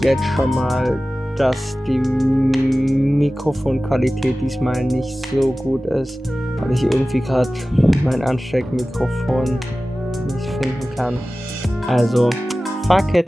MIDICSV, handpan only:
0, 0, Header, 1, 2, 480
1, 0, Start_track
1, 0, Tempo, 674157
1, 610, Time_signature, 4, 2, 24, 8
1, 9364, End_track
2, 0, Start_track
2, 0, Title_t, "Handpan"
2, 0, Program_c, 0, 114
2, 22, Note_on_c, 0, 63, 111
2, 125, Note_off_c, 0, 63, 0
2, 133, Note_on_c, 0, 56, 90
2, 249, Note_off_c, 0, 56, 0
2, 263, Note_on_c, 0, 63, 103
2, 366, Note_off_c, 0, 63, 0
2, 372, Note_on_c, 0, 60, 78
2, 488, Note_off_c, 0, 60, 0
2, 8290, Note_on_c, 0, 56, 91
2, 8414, Note_off_c, 0, 56, 0
2, 8532, Note_on_c, 0, 60, 72
2, 8888, Note_off_c, 0, 60, 0
2, 8901, Note_on_c, 0, 60, 70
2, 9005, Note_off_c, 0, 60, 0
2, 9143, Note_on_c, 0, 56, 76
2, 9240, Note_off_c, 0, 56, 0
2, 9250, Note_on_c, 0, 63, 80
2, 9364, Note_off_c, 0, 63, 0
2, 9364, End_track
0, 0, End_of_file